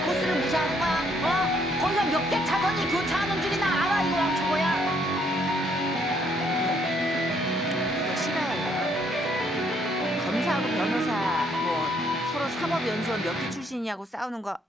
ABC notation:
X:1
M:4/4
L:1/8
Q:1/4=199
K:B
V:1 name="Overdriven electric guitar"
c B3 z4 | f2 g2 g g2 a | b c'3 z4 | c'2 a2 a a2 f |
c'2 a2 a a2 f | g2 f2 f e3 | d6- d z | =a f =d B d B =A F |
=A F =D z D ^D3- | D z b z b b3- | b z6 z | z8 |]
V:2 name="Distorted electric guitar" clef=bass
[B,,,F,,B,,] [B,,,F,,B,,] [B,,,F,,B,,] [B,,,F,,B,,] [B,,,F,,B,,] [B,,,F,,B,,] [B,,,F,,B,,] [B,,,F,,B,,] | [E,,B,,E,] [E,,B,,E,] [E,,B,,E,] [E,,B,,E,] [E,,B,,E,] [E,,B,,E,] [E,,B,,E,] [E,,B,,E,] | [E,,B,,E,] [E,,B,,E,] [E,,B,,E,] [E,,B,,E,] [E,,B,,E,] [E,,B,,E,] [E,,B,,E,] [E,,B,,E,] | [F,,C,F,] [F,,C,F,] [F,,C,F,] [F,,C,F,] [F,,C,F,] [F,,C,F,] [F,,C,F,] [F,,C,F,] |
[F,,C,F,] [F,,C,F,] [F,,C,F,] [F,,C,F,] [F,,C,F,] [F,,C,F,] [F,,C,F,] [E,,B,,E,] | [E,,B,,E,] [E,,B,,E,] [E,,B,,E,] [E,,B,,E,] [E,,B,,E,] [E,,B,,E,] [E,,B,,E,] [E,,B,,E,] | [B,,,F,,B,,] [B,,,F,,B,,] [B,,,F,,B,,] [B,,,F,,B,,] [B,,,F,,B,,] [B,,,F,,B,,] [B,,,F,,B,,] [B,,,F,,B,,] | [B,,,F,,B,,]2 [B,,,F,,B,,] [B,,,F,,B,,] [B,,,F,,B,,]2 [B,,,F,,B,,] [B,,,F,,B,,] |
[B,,,F,,B,,]2 [B,,,F,,B,,] [B,,,F,,B,,] [B,,,F,,B,,]2 [B,,,F,,B,,] [B,,,F,,B,,] | [E,,B,,E,]2 [E,,B,,E,] [E,,B,,E,] [E,,B,,E,]2 [E,,B,,E,] [E,,B,,E,] | [E,,B,,E,]2 [E,,B,,E,] [E,,B,,E,] [E,,B,,E,]2 [E,,B,,E,] [E,,B,,E,] | [B,,,F,,B,,] z6 z |]